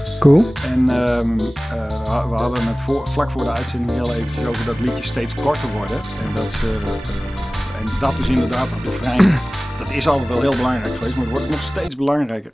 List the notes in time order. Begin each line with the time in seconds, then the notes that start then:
Already playing: A4 E5
0.05 G1 G2, tambourine
0.39 A3 E4 F4 G4 B4, tambourine
0.57 D2, clap, tambourine
0.89 A3 E4 F4 G4 D5, tambourine
1.07 B1, tambourine
1.39 A3 E4 F4 G4 B4, tambourine
1.56 D2 D5 G5, clap, tambourine
1.89 C#2 E5 A5, tambourine
2.05 C2 C3, tambourine
2.38 F4 A4 C5, tambourine
2.56 C2 E5 A5, clap, tambourine
2.88 C5 F5 C6, tambourine
3.06 C2 C3 A#5, tambourine
3.39 D4 G4 A#4 C5 F5 A5, tambourine
3.56 E2 G5, clap, tambourine
3.88 D#2 D4 G4 A#4 C5 D5 F5, tambourine
4.04 D2 D3 A3 C4 D4 F#4 C5, tambourine
4.37 D4 F#4 A4 C5 F#5, tambourine
4.55 A1, clap, tambourine
4.87 D4 F#4 A4 C5 E5, tambourine
5.05 A1, tambourine
5.37 D4 F#4 A4 C5 F#5, tambourine
5.54 A1 E5 A5, clap, tambourine
5.87 G#1 F#5 C6, tambourine
6.04 G1 G2 G3 B3 D4 F4 A4, tambourine
6.36 D4 G4 A4 B4 F5, tambourine
6.54 D2, clap, tambourine
6.86 D4 G4 A4 B4 F5, tambourine
7.04 B1, tambourine
7.37 F5 B5, tambourine
7.54 F#1 F4 D5 A5 D6, clap, tambourine
7.86 F1 A4 F5 B5 F6, tambourine
8.03 E1 E3 G3 A#3 D4 E4 A4, tambourine
8.10 A#4
8.36 D4 E4 G4 A#4 E5, tambourine
8.53 A1, clap, tambourine
8.85 G1 D4 E4 G4 A#4 C5, tambourine
9.03 A#1, tambourine
9.36 G5 C6, tambourine
9.53 G1 A5 D6, clap, tambourine
9.86 F#1 E5 A#5, tambourine
10.02 F1 F3 A3 C4 E4 A4, tambourine
10.35 C4 E4 F4 A4 E5, tambourine
10.52 G1, clap, tambourine
10.84 C4 E4 F4 A4 D5, tambourine
11.02 D2, tambourine
11.35 C4 E4 F4 A4 D5, tambourine
11.52 D2 C4 E4 A4 G5 C6, clap, tambourine
11.84 C#2 F5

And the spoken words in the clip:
Cool. En ehm, eh, we hadden het voor, vlak voor de uitzending heel eventjes over dat liedjes steeds korter worden. En dat, ze, eh, en dat dus inderdaad, dat refrein, dat is altijd wel heel belangrijk geweest, maar het wordt nog steeds belangrijker.